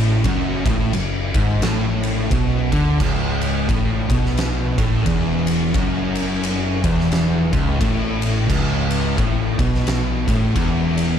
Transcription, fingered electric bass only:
0.00 0.20 A1 medium
0.25 0.63 F#1 loud
0.65 0.91 A1 medium
0.95 1.32 F#1 medium
1.34 1.60 G#1 medium
1.61 2.26 A1 medium
2.31 2.69 B1 loud
2.72 2.98 D2 medium
3.00 3.65 C#1 loud
3.69 4.07 A1 loud
4.10 4.74 B1 medium
4.78 5.04 A1 loud
5.07 5.71 E1 loud
5.75 6.80 F#1 loud
6.84 7.49 E1 loud
7.53 7.79 C#1 loud
7.81 8.46 A1 loud
8.50 9.14 C#1 loud
9.18 9.56 A1 loud
9.59 10.24 B1 loud
10.28 10.54 A1 loud
10.56 11.18 E1 loud

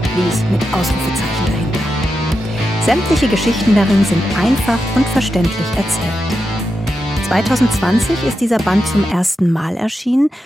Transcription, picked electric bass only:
0.05 0.31 A1 loud
0.33 0.59 A1 medium
0.62 1.14 C2 medium
1.18 1.45 A1 loud
1.47 1.73 A1 medium
1.74 2.01 D2 loud
2.03 2.30 D#2 loud
2.31 2.58 A1 medium
2.59 2.86 A1 loud
2.88 3.15 D2 medium
3.17 4.27 G1 medium
4.30 4.57 D2 medium
4.59 5.12 A1 medium
5.15 5.42 A1 medium
5.45 5.71 A2 medium
5.73 6.00 A1 medium
6.02 6.29 E2 medium
6.30 6.57 A1 medium
6.59 6.86 A1 medium
6.88 7.14 D2 loud
7.16 7.43 G2 medium
7.44 7.71 A1 medium
7.73 8.00 G2 medium
8.02 8.28 C2 medium
8.32 muted picked electric bass stroke soft
8.59 9.12 D#2 medium

